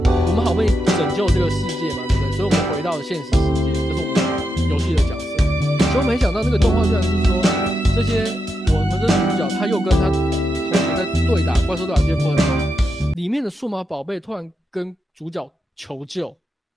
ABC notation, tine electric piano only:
X:1
M:4/4
L:1/8
Q:"Swing 16ths" 1/4=73
K:Em
V:1 name="Tine electric piano"
[B,DFG]8 | [A,CEG]8 | [G,B,D=F^F]6 [F,G,B,DE]2 | [A,CEG]8 |]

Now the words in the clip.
我们好不容易拯救这个世界嘛，对不对？所以我们回到了现实世界，这是我们的游戏的角色。结果没想到，那个动画居然是说，这些我们的主角他又跟他同学在对打怪兽打机的过程中，里面的数码宝贝突然跟主角求救，